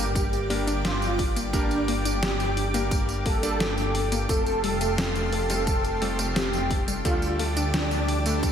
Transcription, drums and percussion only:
0.15 kick loud
0.15 closed hi-hat medium
0.15 tambourine soft
0.33 closed hi-hat soft
0.33 tambourine soft
0.50 open hi-hat medium
0.67 closed hi-hat medium
0.67 tambourine medium
0.85 snare loud
0.85 closed hi-hat medium
0.85 tambourine soft
1.02 closed hi-hat soft
1.02 tambourine soft
1.19 kick loud
1.19 open hi-hat medium
1.36 closed hi-hat medium
1.36 tambourine medium
1.53 kick loud
1.53 closed hi-hat medium
1.53 tambourine soft
1.71 closed hi-hat soft
1.71 tambourine soft
1.88 open hi-hat medium
2.05 closed hi-hat medium
2.05 tambourine medium
2.23 snare loud
2.23 closed hi-hat medium
2.23 tambourine soft
2.40 closed hi-hat soft
2.40 tambourine soft
2.57 open hi-hat medium
2.74 closed hi-hat medium
2.74 tambourine medium
2.91 kick loud
2.91 closed hi-hat medium
2.91 tambourine soft
3.09 closed hi-hat soft
3.09 tambourine soft
3.26 kick loud
3.26 open hi-hat medium
3.43 closed hi-hat medium
3.43 tambourine medium
3.60 snare loud
3.60 closed hi-hat medium
3.60 tambourine soft
3.78 closed hi-hat soft
3.78 tambourine soft
3.95 open hi-hat medium
4.12 closed hi-hat medium
4.12 tambourine medium
4.29 kick loud
4.29 closed hi-hat medium
4.29 tambourine soft
4.46 closed hi-hat soft
4.46 tambourine soft
4.64 open hi-hat medium
4.81 closed hi-hat medium
4.81 tambourine medium
4.98 snare loud
4.98 closed hi-hat medium
4.98 tambourine soft
5.15 closed hi-hat soft
5.15 tambourine soft
5.32 open hi-hat medium
5.50 closed hi-hat medium
5.50 tambourine medium
5.67 kick loud
5.67 closed hi-hat medium
5.67 tambourine soft
5.85 closed hi-hat soft
5.85 tambourine soft
6.02 open hi-hat medium
6.19 closed hi-hat medium
6.19 tambourine medium
6.36 snare loud
6.36 closed hi-hat medium
6.36 tambourine medium
6.53 closed hi-hat soft
6.53 tambourine soft
6.70 kick loud
6.70 open hi-hat medium
6.88 closed hi-hat medium
6.88 tambourine medium
7.05 kick loud
7.05 closed hi-hat medium
7.05 tambourine medium
7.22 closed hi-hat soft
7.22 tambourine soft
7.39 open hi-hat medium
7.57 closed hi-hat medium
7.57 tambourine medium
7.74 snare loud
7.74 closed hi-hat medium
7.74 tambourine medium
7.91 closed hi-hat soft
7.91 tambourine soft
8.08 open hi-hat medium
8.26 closed hi-hat medium
8.26 tambourine medium
8.43 kick loud
8.43 closed hi-hat medium
8.43 tambourine soft

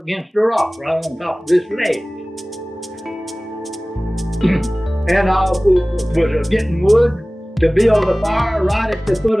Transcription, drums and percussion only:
0.58 shaker soft
0.73 shaker soft
1.03 shaker soft
1.48 shaker medium
1.85 shaker soft
1.93 shaker soft
2.38 shaker soft
2.53 shaker soft
2.83 shaker soft
2.98 shaker soft
3.28 shaker medium
3.65 shaker soft
3.73 shaker medium
4.18 shaker medium
4.33 shaker soft
4.63 shaker medium
5.09 shaker medium
5.46 shaker soft
5.54 shaker medium
5.99 shaker medium
6.14 shaker soft
6.44 shaker soft
6.59 shaker soft
6.89 shaker medium
7.57 kick loud
7.80 shaker medium
7.95 shaker soft
8.02 cross-stick loud
8.25 shaker medium
8.39 kick loud
8.39 low bongo medium
8.70 kick loud
8.70 shaker medium
8.92 cross-stick loud
9.07 low bongo medium
9.07 shaker soft
9.15 shaker medium

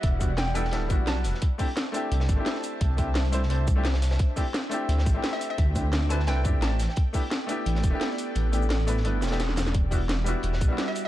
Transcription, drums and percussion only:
0.03 kick loud
0.03 closed hi-hat loud
0.03 closed hi-hat medium
0.21 kick medium
0.21 closed hi-hat medium
0.21 shaker medium
0.37 snare loud
0.37 closed hi-hat loud
0.47 closed hi-hat soft
0.55 closed hi-hat medium
0.55 open hi-hat medium
0.55 shaker medium
0.65 snare soft
0.71 snare loud
0.71 closed hi-hat medium
0.71 closed hi-hat loud
0.90 kick loud
0.90 closed hi-hat medium
0.90 shaker medium
1.07 snare loud
1.07 closed hi-hat medium
1.07 closed hi-hat loud
1.24 snare soft
1.24 closed hi-hat medium
1.24 open hi-hat medium
1.24 shaker medium
1.35 snare soft
1.42 kick loud
1.42 closed hi-hat medium
1.42 closed hi-hat loud
1.59 kick medium
1.59 closed hi-hat medium
1.59 open hi-hat medium
1.59 shaker medium
1.77 snare loud
1.77 closed hi-hat medium
1.77 closed hi-hat loud
1.94 closed hi-hat medium
1.94 open hi-hat medium
1.94 shaker medium
2.12 closed hi-hat medium
2.12 closed hi-hat loud
2.20 snare medium
2.29 kick loud
2.29 closed hi-hat medium
2.29 shaker medium
2.46 snare loud
2.46 closed hi-hat medium
2.55 snare soft
2.64 closed hi-hat medium
2.64 open hi-hat medium
2.64 shaker medium
2.81 kick loud
2.81 closed hi-hat medium
2.98 kick medium
2.98 closed hi-hat medium
2.98 shaker medium
3.15 snare loud
3.15 closed hi-hat loud
3.25 closed hi-hat soft
3.33 closed hi-hat medium
3.33 open hi-hat medium
3.33 shaker medium
3.43 snare soft
3.50 closed hi-hat medium
3.67 kick loud
3.67 closed hi-hat medium
3.67 shaker medium
3.85 snare loud
3.85 snare medium
3.85 closed hi-hat medium
3.85 shaker soft
3.94 snare loud
3.94 closed hi-hat medium
4.02 snare loud
4.02 closed hi-hat medium
4.02 open hi-hat medium
4.02 shaker medium
4.11 snare loud
4.11 closed hi-hat medium
4.19 kick loud
4.19 closed hi-hat medium
4.36 kick medium
4.36 closed hi-hat medium
4.36 open hi-hat medium
4.36 shaker medium
4.54 snare loud
4.54 closed hi-hat medium
4.71 closed hi-hat medium
4.71 open hi-hat medium
4.71 shaker medium
4.89 closed hi-hat medium
4.98 snare medium
5.06 kick loud
5.06 closed hi-hat medium
5.06 shaker medium
5.24 snare loud
5.24 closed hi-hat medium
5.33 snare soft
5.41 closed hi-hat medium
5.41 open hi-hat medium
5.41 shaker medium
5.58 kick loud
5.58 closed hi-hat medium
5.75 kick medium
5.75 closed hi-hat medium
5.75 shaker medium
5.92 snare loud
5.92 closed hi-hat medium
6.02 closed hi-hat soft
6.10 closed hi-hat medium
6.10 open hi-hat medium
6.10 shaker medium
6.19 snare soft
6.27 snare loud
6.27 closed hi-hat medium
6.45 kick loud
6.45 closed hi-hat medium
6.45 shaker medium
6.62 snare loud
6.62 closed hi-hat medium
6.80 snare soft
6.80 closed hi-hat medium
6.80 open hi-hat medium
6.80 shaker medium
6.89 snare soft
6.96 kick loud
6.96 closed hi-hat medium
7.14 kick medium
7.14 closed hi-hat medium
7.14 open hi-hat medium
7.14 shaker medium
7.31 snare loud
7.31 closed hi-hat medium
7.31 closed hi-hat loud
7.49 closed hi-hat medium
7.49 open hi-hat medium
7.49 shaker medium
7.66 closed hi-hat loud
7.75 snare medium
7.83 kick loud
7.83 closed hi-hat medium
7.83 shaker medium
8.01 snare loud
8.01 closed hi-hat medium
8.10 snare soft
8.18 closed hi-hat medium
8.18 open hi-hat medium
8.18 shaker medium
8.35 closed hi-hat medium
8.35 closed hi-hat loud
8.53 closed hi-hat medium
8.53 shaker medium
8.62 shaker soft
8.70 snare loud
8.70 closed hi-hat medium
8.70 closed hi-hat loud
8.80 closed hi-hat soft
8.88 closed hi-hat medium
8.88 open hi-hat medium
8.88 shaker medium
8.97 snare soft
9.05 closed hi-hat loud
9.05 closed hi-hat medium
9.22 snare medium
9.22 closed hi-hat medium
9.22 shaker medium
9.27 snare loud
9.27 closed hi-hat medium
9.32 snare loud
9.32 closed hi-hat medium
9.40 snare medium
9.40 snare loud
9.40 closed hi-hat medium
9.40 shaker soft
9.49 snare medium
9.57 snare loud
9.57 closed hi-hat medium
9.57 open hi-hat medium
9.57 shaker medium
9.66 snare medium
9.66 closed hi-hat soft
9.66 shaker soft
9.74 kick loud
9.74 closed hi-hat medium
9.74 closed hi-hat loud
9.91 kick medium
9.91 closed hi-hat medium
9.91 open hi-hat medium
9.91 shaker medium
10.09 snare loud
10.09 closed hi-hat medium
10.09 closed hi-hat loud
10.27 closed hi-hat medium
10.27 open hi-hat medium
10.27 shaker medium
10.43 closed hi-hat medium
10.43 closed hi-hat loud
10.53 snare medium
10.61 kick loud
10.61 closed hi-hat medium
10.61 shaker medium
10.78 snare loud
10.78 closed hi-hat medium
10.88 snare soft
10.96 closed hi-hat medium
10.96 open hi-hat medium
10.96 shaker medium

